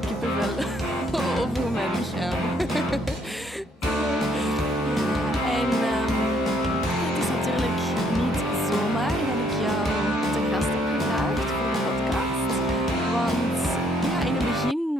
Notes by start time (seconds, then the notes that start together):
0.03 C2 C3 G3, kick, open hi-hat
0.22 E2 C3 G3 C4
0.41 C2 C3 G3, snare, open hi-hat
0.61 C2 C3 G3
0.79 F1 F2 C3 F3, kick, open hi-hat
1.00 F1 F2 C3
1.08 kick
1.17 F1 F2 C3 F3, snare, open hi-hat
1.36 F1 F2 C3, kick
1.55 F1 F2 C3, kick, open hi-hat
1.76 A1 F2 C3 F3
1.94 F1 F2 C3, snare, open hi-hat
2.13 F1 F2 C3
2.31 F1 F2 C3 F3, kick, open hi-hat
2.51 F1 F2 C3
2.60 kick
2.69 F1 F2 C3 F3, snare, open hi-hat
2.89 C2 F2 C3, kick
3.07 kick, crash
3.83 D2 D3 F#3 A3, kick, crash
3.87 D4
4.21 D2, snare, open hi-hat
4.40 D2
4.58 D2 D3 F#3 A3, kick, open hi-hat
4.62 D4
4.78 D2
4.96 F#2, snare, open hi-hat
5.15 D2, kick
5.34 C2 C3 G3 E4, kick, open hi-hat
5.38 C4
5.53 C2
5.70 C3, snare, open hi-hat
5.90 C2
6.08 C2 C3 G3 E4, kick, open hi-hat
6.13 C4
6.28 C2
6.46 C2, snare, open hi-hat
6.64 E2, kick
6.83 F1 F2 C3 F3 A3 C4, kick, crash
7.20 F1, snare, open hi-hat
7.40 F1
7.58 F1 F2 C3 F3 A3 C4, kick, open hi-hat
7.77 F1
7.96 A1, snare, open hi-hat
8.15 F1, kick
8.33 G1 G2 D3 G3 B3 D4, kick, open hi-hat
8.54 G1
8.71 G2, snare, open hi-hat
8.92 G1
9.09 G1 G2 D3 B3 D4, kick, open hi-hat
9.14 G3
9.30 G1
9.48 G1, snare
9.67 G1, snare
9.85 D2 D3 F#3 A3 D4, kick, crash
10.22 D2, snare, open hi-hat
10.44 D2
10.61 D2 D3 F#3 A3 D4, kick, open hi-hat
10.80 D2
11.00 F#2, snare, open hi-hat
11.18 D2, kick
11.37 C2 C3 G3 E4, kick, open hi-hat
11.41 C4
11.55 C2
11.74 C3, snare, open hi-hat
11.93 C2
12.12 C2 C3 G3 C4 E4, kick, open hi-hat
12.30 C2
12.49 C2, snare, open hi-hat
12.68 C2, kick
12.88 F1 F2 C3 F3 A3 C4, kick, crash
13.27 F1, snare, open hi-hat
13.46 F1
13.64 F1 F2 C3 F3 A3 C4, kick, open hi-hat
13.85 F1
14.02 A1, snare, open hi-hat
14.22 A1, kick
14.40 G1 G2 D3 B3 D4, kick, open hi-hat
14.45 G3
14.58 G1